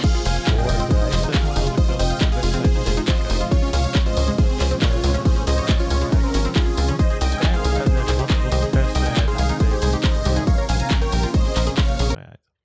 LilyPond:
<<
  \new Staff \with { instrumentName = "Supersaw synth" } { \time 4/4 \key f \minor \tempo 4 = 138 <aes' f''>8 <f'' aes''>8 r16 <ees'' g''>8 r16 <c'' ees''>8. r16 <aes' f''>8. r16 | <c'' ees''>8 <ees'' g''>8 r16 <aes' f''>8 r16 <aes' c''>8. r16 <c'' ees''>8. r16 | <f' des''>8 <des'' f''>8 r16 <c'' ees''>8 r16 <aes' c''>8. r16 <f' des''>8. r16 | <aes' c''>8 <c'' ees''>8 r16 <f' des''>8 r16 <des' bes'>8. r16 <f' aes'>8. r16 |
<c'' ees''>8 <ees'' g''>8 r16 <aes' f''>8 r16 <aes' c''>8. r16 <c'' ees''>8. r16 | <c'' ees''>8 <ees'' g''>8 r16 <aes' f''>8 r16 <aes' c''>8. r16 <c'' ees''>8. r16 | <des'' f''>8 <f'' aes''>8 r16 <bes' g''>8 r16 <c'' ees''>8. r16 <des'' f''>8. r16 | }
  \new Staff \with { instrumentName = "Synth arpeggio sound" } { \time 4/4 \key f \minor f'16 f'16 c''16 f''16 f''16 aes'16 f'16 c'16 aes'16 ees'16 f'16 ees'16 g'16 r16 ees'16 f'16 | f'16 f'16 c''16 f''16 f''16 aes'16 f'16 c'16 aes'16 ees'16 f'16 ees'16 g'16 r16 ees'16 f'16 | des'16 des'16 aes'16 des''16 des''16 f'16 des'16 aes16 f'16 c'16 des'16 c'16 ees'16 r16 c'16 des'16 | des'16 des'16 aes'16 des''16 des''16 f'16 des'16 aes16 f'16 c'16 des'16 c'16 ees'16 r16 c'16 des'16 |
aes'16 aes'16 ees''16 aes''16 aes''16 c''16 aes'16 ees'16 c''16 g'16 aes'16 g'16 bes'16 r16 g'16 aes'16 | aes'16 aes'16 ees''16 aes''16 aes''16 c''16 aes'16 ees'16 c''16 g'16 aes'16 g'16 bes'16 r16 g'16 aes'16 | bes'16 bes'16 f''16 bes''16 bes''16 des''16 bes'16 f'16 des''16 aes'16 bes'16 aes'16 c''16 r16 aes'16 bes'16 | }
  \new Staff \with { instrumentName = "Analog synth bass" } { \clef bass \time 4/4 \key f \minor r8 f,,8 r8 f,,8 r8 f,,8 r8 f,,8 | r8 f,,8 r8 f,,8 r8 f,,8 r8 f,,8 | r8 des,8 r8 des,8 r8 des,8 r8 des,8 | r8 des,8 r8 des,8 r8 aes,,8 r8 des,8 |
r8 c,8 r8 c,8 r8 c,8 r8 c,8 | r8 c,8 r8 c,8 r8 c,8 r8 c,8 | r8 bes,,8 r8 bes,,8 r8 bes,,8 r8 bes,,8 | }
  \new DrumStaff \with { instrumentName = "Drums" } \drummode { \time 4/4 <cymc hh bd cymr>16 hh16 <hho cymr>16 hh16 <hc hh bd cymr>16 hh16 <hho cymr>16 hh16 <hh bd cymr>16 hh16 <hc hho cymr>16 hh16 <hc hh bd cymr>16 hh16 <hho cymr>16 hh16 | <hh bd cymr>16 hh16 <hho cymr>16 hh16 <hc hh bd cymr>16 hh16 <hho cymr>16 hh16 <hh bd cymr>16 hh16 <hho cymr>16 hh16 <hc hh bd cymr>16 hh16 <hho cymr>16 hh16 | <hh bd cymr>16 hh16 <hho cymr>16 hh16 <hc hh bd cymr>16 hh16 <hho cymr>16 hh16 <hh bd cymr>16 hh16 <hc hho cymr>16 hh16 <hc hh bd cymr>16 hh16 <hho cymr>16 hh16 | <hh bd cymr>16 hh16 <hho cymr>16 hh16 <hc hh bd cymr>16 hh16 <hho cymr>16 hh16 <hh bd cymr>16 hh16 <hho cymr>16 hh16 <hc hh bd cymr>16 hh16 <hho cymr>16 hh16 |
<hh bd cymr>16 hh16 <hho cymr>16 hh16 <hc hh bd cymr>16 hh16 <hho cymr>16 hh16 <hh bd cymr>16 hh16 <hc hho cymr>16 hh16 <hc hh bd cymr>16 hh16 <hho cymr>16 hh16 | <hh bd cymr>16 hh16 <hho cymr>16 hh16 <hc hh bd cymr>16 hh16 <hho cymr>16 hh16 <hh bd cymr>16 hh16 <hho cymr>16 hh16 <hc hh bd cymr>16 hh16 <hho cymr>16 hh16 | <hh bd cymr>16 hh16 <hho cymr>16 hh16 <hc hh bd cymr>16 hh16 <hho cymr>16 hh16 <hh bd cymr>16 hh16 <hc hho cymr>16 hh16 <hc hh bd cymr>16 hh16 <hho cymr>16 hh16 | }
>>